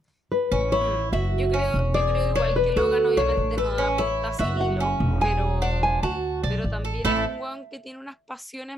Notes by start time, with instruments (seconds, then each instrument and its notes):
0.32 nylon-string guitar B4
0.52 upright bass A1, cuban tres C#4
0.72 cuban tres E4, nylon-string guitar C#5
1.12 upright bass F#1, cuban tres F#4, nylon-string guitar E5
1.54 cuban tres C#4
1.74 upright bass E1
1.94 cuban tres G#4, nylon-string guitar D5
2.35 cuban tres D4, nylon-string guitar C#5
2.56 nylon-string guitar B4
2.76 upright bass D2, cuban tres F#4, nylon-string guitar A4
3.17 upright bass B1, cuban tres D4, nylon-string guitar C#5
3.37 upright bass A1
3.57 cuban tres A4, nylon-string guitar B4
3.78 cuban tres C#4
3.98 cuban tres E4, nylon-string guitar C#5
4.39 upright bass F#1, cuban tres F#4, nylon-string guitar E5
4.61 nylon-string guitar F#5
4.80 cuban tres C#4
5.00 upright bass E1
5.21 cuban tres G#4, nylon-string guitar G#5
5.62 cuban tres D4, nylon-string guitar F#5
5.83 nylon-string guitar G#5
6.03 upright bass D2, cuban tres F#4, nylon-string guitar A5
6.43 upright bass B1, cuban tres D5
6.64 upright bass A1
6.85 cuban tres A4
7.05 upright bass A1, cuban tres A3 E4 A4, nylon-string guitar E5